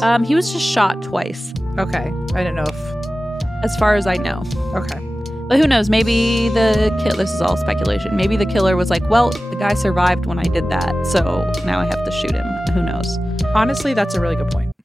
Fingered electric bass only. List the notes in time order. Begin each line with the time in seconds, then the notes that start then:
1.57 A#1
2.30 A1
3.42 A1
3.79 A#1
4.53 D2
5.64 B1
6.01 C2
6.75 D#2
7.50 D2
7.87 B1
8.23 C2
8.97 D2
9.72 C2
10.46 F1
11.19 A1
11.94 G1
12.30 A1
12.67 A#1
13.41 C2
13.80 muted fingered electric bass stroke
14.17 A#1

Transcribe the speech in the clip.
Um, he was just shot twice, okay. I didn't know if. as far as I know. Okay. But who knows? Maybe the kill. This is all speculation. Maybe the killer was like, "Well, the guy survived when I did that, so now I have to shoot him." Who knows? Honestly, that's a really good point.